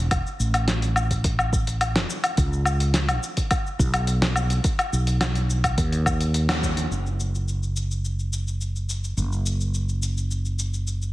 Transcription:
0.00 0.20 E1 loud
0.11 kick loud
0.11 closed hi-hat medium
0.11 low woodblock medium
0.11 shaker soft
0.27 shaker soft
0.40 2.04 A1 medium
0.40 shaker medium
0.54 closed hi-hat soft
0.54 low woodblock medium
0.54 shaker soft
0.68 snare medium
0.68 closed hi-hat soft
0.68 shaker soft
0.82 closed hi-hat soft
0.82 shaker soft
0.96 low woodblock medium
0.96 shaker medium
1.11 kick medium
1.11 closed hi-hat soft
1.11 shaker soft
1.24 kick loud
1.24 closed hi-hat medium
1.24 shaker soft
1.39 low woodblock medium
1.39 shaker soft
1.53 kick loud
1.53 shaker medium
1.67 closed hi-hat soft
1.67 shaker soft
1.81 closed hi-hat medium
1.81 low woodblock medium
1.81 shaker soft
1.96 snare medium
1.96 closed hi-hat soft
1.96 shaker soft
2.10 shaker medium
2.24 closed hi-hat soft
2.24 low woodblock medium
2.24 shaker soft
2.37 3.17 C#2 loud
2.37 kick loud
2.37 closed hi-hat medium
2.37 shaker soft
2.53 shaker soft
2.65 low woodblock medium
2.65 shaker medium
2.80 closed hi-hat soft
2.80 shaker soft
2.94 snare medium
2.94 closed hi-hat medium
2.94 shaker soft
3.09 closed hi-hat soft
3.09 low woodblock medium
3.09 shaker soft
3.23 shaker medium
3.37 kick medium
3.37 closed hi-hat soft
3.37 shaker soft
3.51 kick loud
3.51 closed hi-hat medium
3.51 low woodblock medium
3.51 shaker soft
3.67 shaker soft
3.79 4.59 B1 loud
3.79 kick loud
3.79 shaker medium
3.94 closed hi-hat soft
3.94 low woodblock medium
3.94 shaker soft
4.07 closed hi-hat medium
4.07 shaker soft
4.22 snare medium
4.22 closed hi-hat soft
4.22 shaker soft
4.36 low woodblock medium
4.36 shaker medium
4.50 closed hi-hat soft
4.50 shaker soft
4.64 kick loud
4.64 closed hi-hat medium
4.64 shaker soft
4.79 closed hi-hat soft
4.79 low woodblock medium
4.79 shaker soft
4.93 5.77 B1 medium
4.93 shaker medium
5.07 closed hi-hat soft
5.07 shaker soft
5.21 snare medium
5.21 closed hi-hat medium
5.21 low woodblock medium
5.21 shaker soft
5.35 closed hi-hat soft
5.35 shaker soft
5.50 shaker medium
5.64 kick medium
5.64 closed hi-hat soft
5.64 low woodblock medium
5.64 shaker soft
5.78 6.85 D#2 medium
5.78 kick loud
5.78 closed hi-hat medium
5.78 shaker soft
5.92 closed hi-hat soft
5.92 shaker soft
6.06 kick loud
6.06 low woodblock medium
6.06 shaker medium
6.21 closed hi-hat soft
6.21 shaker soft
6.34 closed hi-hat medium
6.34 shaker soft
6.49 snare medium
6.49 closed hi-hat soft
6.49 low woodblock medium
6.49 shaker soft
6.63 kick medium
6.63 shaker medium
6.77 closed hi-hat soft
6.77 shaker soft
6.91 9.15 F#1 medium
6.91 shaker soft
7.07 shaker soft
7.20 shaker medium
7.35 shaker soft
7.48 shaker soft
7.63 shaker soft
7.76 shaker medium
7.91 shaker soft
8.05 shaker soft
8.19 shaker soft
8.33 shaker medium
8.48 shaker soft
8.61 shaker soft
8.76 shaker soft
8.89 shaker medium
9.04 shaker soft
9.17 11.13 F#1 medium
9.17 shaker soft
9.32 shaker soft
9.46 shaker medium
9.61 shaker soft
9.74 shaker soft
9.89 shaker soft
10.03 shaker medium
10.17 shaker soft
10.31 shaker soft
10.45 shaker soft
10.59 shaker medium
10.74 shaker soft
10.87 shaker soft
11.02 shaker soft

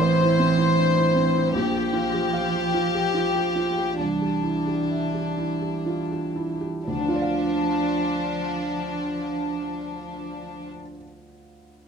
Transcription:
0.00 1.51 A1 medium
0.00 1.53 E3 loud
0.00 0.39 C4 medium
0.00 0.21 E4 medium
0.00 1.50 C5 medium
0.00 0.32 C5 medium
0.21 0.51 E4 medium
0.39 0.70 C4 medium
0.58 0.89 E4 medium
0.77 0.96 D4 medium
0.96 1.27 E4 medium
1.15 1.46 C4 medium
1.34 1.54 E4 medium
1.54 3.97 A#1 medium
1.54 3.96 F3 medium
1.54 3.97 G4 medium
1.74 2.05 G4 medium
1.93 2.25 F4 medium
2.13 2.45 G4 medium
2.33 2.65 F5 medium
2.54 2.86 G4 medium
2.74 3.07 F4 medium
2.94 3.27 G4 medium
3.14 3.36 F4 soft
3.35 3.70 G4 medium
3.56 3.91 F4 soft
3.77 4.00 G4 soft
3.99 6.82 C2 medium
3.99 6.56 E3 medium
3.99 6.61 D4 medium
4.22 4.58 G4 soft
4.43 4.81 E4 soft
4.67 5.04 G4 soft
4.91 5.29 E5 soft
5.14 5.52 G4 soft
5.38 5.76 E4 soft
5.61 6.01 G4 soft
5.86 6.11 F4 soft
6.11 6.52 G4 soft
6.36 6.77 E4 soft
6.61 6.87 G4 soft
6.86 10.69 D2 medium
6.86 10.69 F3 medium
6.86 10.68 D4 medium
6.94 10.75 D3 medium
7.01 10.82 D4 medium
7.08 10.90 F4 medium
7.15 10.97 D5 medium
7.22 11.03 F5 medium

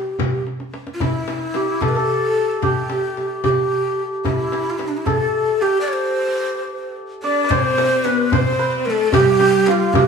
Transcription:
0.00 0.43 G4 medium
0.19 tombak dum medium
0.19 frame drum medium
0.47 tombak tek soft
0.60 tombak ka medium
0.74 tombak tek medium
0.87 tombak ka medium
0.94 1.03 F4 soft
1.00 4.24 E4 medium
1.00 1.83 E4 medium
1.00 tombak dum medium
1.00 frame drum medium
1.28 tombak tek medium
1.28 frame drum medium
1.54 2.62 G4 medium
1.54 tombak tek medium
1.54 frame drum medium
1.81 1.90 A4 medium
1.81 1.96 A4 medium
1.81 tombak dum medium
1.81 frame drum medium
1.89 1.97 B4 medium
1.95 4.89 A4 medium
1.95 2.01 A#4 medium
2.00 2.64 A4 medium
2.09 tombak ka soft
2.62 3.44 G4 medium
2.62 3.43 G4 medium
2.62 frame drum medium
2.62 tombak dum medium
2.90 tombak tek medium
2.90 frame drum medium
3.17 frame drum soft
3.44 5.61 G4 medium
3.44 3.50 G#4 medium
3.44 frame drum medium
3.44 tombak dum medium
3.49 4.01 G4 medium
3.71 tombak ka soft
4.25 7.73 E4 medium
4.25 4.71 E4 medium
4.25 tombak dum medium
4.25 frame drum medium
4.52 tombak tek medium
4.52 frame drum medium
4.70 4.80 F4 medium
4.78 4.90 E4 medium
4.78 tombak tek medium
4.78 frame drum soft
4.88 4.99 D4 medium
4.97 5.08 E4 medium
5.06 7.99 A4 medium
5.06 5.64 A4 medium
5.06 tombak dum medium
5.06 frame drum medium
5.33 tombak ka soft
5.61 8.75 G4 medium
5.61 5.80 G4 medium
5.81 5.90 D5 medium
5.88 5.94 C#5 medium
5.93 6.96 C5 medium
7.23 7.52 D4 medium
7.23 7.51 D5 medium
7.23 9.70 D5 medium
7.44 7.57 B4 medium
7.50 8.06 C4 medium
7.50 8.06 C5 medium
7.50 8.32 C5 medium
7.50 tombak dum medium
7.50 frame drum medium
7.78 tombak tek medium
7.78 frame drum medium
8.05 8.33 B3 medium
8.05 8.32 B4 medium
8.05 tombak tek medium
8.05 frame drum medium
8.30 8.88 C4 medium
8.30 8.87 C5 medium
8.30 8.52 C5 medium
8.30 tombak dum medium
8.30 frame drum medium
8.52 8.65 C5 medium
8.59 10.08 B4 medium
8.59 tombak ka soft
8.85 9.16 A3 medium
8.85 8.91 A#4 medium
8.85 tombak ka soft
8.90 9.11 A4 medium
9.12 9.94 G3 medium
9.12 9.66 G4 medium
9.12 9.41 G4 medium
9.12 tombak dum loud
9.12 frame drum loud
9.40 9.94 G4 medium
9.40 tombak tek medium
9.40 frame drum medium
9.66 10.08 F4 medium
9.66 9.72 G4 medium
9.66 tombak tek medium
9.66 frame drum medium
9.71 9.95 F4 medium
9.93 10.08 G3 medium
9.93 10.08 G4 medium
9.93 10.02 G4 medium
9.93 tombak dum medium
9.93 frame drum loud
10.02 10.08 G4 medium

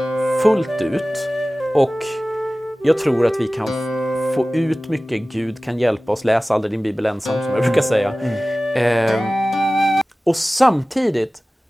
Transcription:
0.00 2.77 C3 soft
0.00 0.63 C5 medium
0.68 0.89 D5 medium
0.91 1.62 D5 medium
1.60 1.84 C5 medium
1.86 2.74 A4 medium
2.80 3.67 G4 medium
3.66 6.37 C3 medium
3.74 4.58 C5 medium
7.25 9.96 C3 medium
7.30 7.97 C5 medium
7.96 8.01 D5 medium
8.00 8.10 C5 medium
8.08 8.18 D5 medium
8.19 9.08 D5 medium
9.06 10.01 G3 medium
9.06 10.01 G5 loud
9.53 10.01 D4 soft
9.97 10.01 G4 soft

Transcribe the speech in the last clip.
fullt ut. Och jag tror att vi kan få ut mycket. Gud kan hjälpa oss. Läs aldrig din bibel ensam, som jag brukar säga. Ehm, och samtidigt,